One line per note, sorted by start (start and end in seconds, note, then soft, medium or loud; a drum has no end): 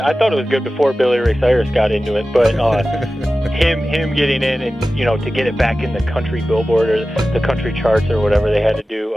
0.00 0.27 G#3 soft
0.00 0.16 C#4 soft
0.00 0.16 F4 medium
0.07 1.34 G#2 medium
0.07 0.94 D#5 medium
0.28 0.65 G#3 soft
0.47 1.04 C4 soft
0.66 1.45 G#3 soft
0.85 1.33 D#4 medium
1.05 1.34 C4 soft
1.24 2.40 C#2 medium
1.24 2.44 C#3 medium
1.24 kick medium
1.24 closed hi-hat medium
1.45 1.83 G#3 soft
1.65 2.23 C#4 soft
1.65 closed hi-hat soft
1.83 2.64 G#3 soft
2.03 3.21 F4 soft
2.03 closed hi-hat soft
2.24 2.83 C#4 soft
2.44 3.19 G#1 medium
2.44 2.86 C#5 medium
2.44 cross-stick medium
2.44 closed hi-hat medium
2.64 3.03 G#3 soft
2.83 3.40 C#4 soft
2.83 2.94 F5 medium
2.83 closed hi-hat soft
3.03 3.81 G#3 soft
3.21 3.60 C2 medium
3.21 4.40 F4 soft
3.21 closed hi-hat medium
3.26 3.65 D#5 medium
3.42 3.70 C#4 soft
3.60 4.77 D2 medium
3.60 4.78 D3 medium
3.60 kick medium
3.60 closed hi-hat soft
3.65 5.57 D5 medium
3.81 4.19 G#3 soft
4.01 4.59 A#3 soft
4.01 closed hi-hat soft
4.21 4.98 G#3 soft
4.40 5.56 F4 medium
4.40 closed hi-hat soft
4.60 5.19 A#3 soft
4.79 5.56 G#1 medium
4.79 5.97 D3 medium
4.79 cross-stick medium
4.79 closed hi-hat medium
4.99 5.36 G#3 soft
5.19 5.78 A#3 soft
5.19 closed hi-hat soft
5.38 6.06 G#3 soft
5.57 5.97 D2 medium
5.57 6.06 F4 medium
5.57 kick medium
5.57 closed hi-hat medium
5.79 6.36 A#3 soft
5.98 7.13 D#2 medium
5.98 7.14 D#3 medium
5.98 kick medium
5.98 closed hi-hat medium
6.17 6.55 F#3 soft
6.37 6.94 A#3 soft
6.37 closed hi-hat soft
6.56 7.34 F#3 soft
6.77 7.94 D#4 medium
6.77 closed hi-hat soft
6.95 7.54 A#3 soft
7.15 7.92 A#1 medium
7.15 8.42 D#3 medium
7.15 7.91 C#5 medium
7.15 cross-stick medium
7.15 closed hi-hat medium
7.36 7.75 F#3 soft
7.55 8.13 A#3 soft
7.55 closed hi-hat soft
7.76 8.43 F#3 soft
7.95 8.33 F#1 medium
7.95 8.43 D#4 medium
7.95 closed hi-hat medium
8.14 8.42 A#3 soft
8.35 8.81 G#1 medium
8.35 8.81 G#2 medium
8.35 8.76 D#5 medium
8.35 kick medium
8.35 closed hi-hat medium
8.54 8.81 G#3 soft
8.74 8.81 C#4 soft
8.74 8.81 C#5 medium
8.74 closed hi-hat soft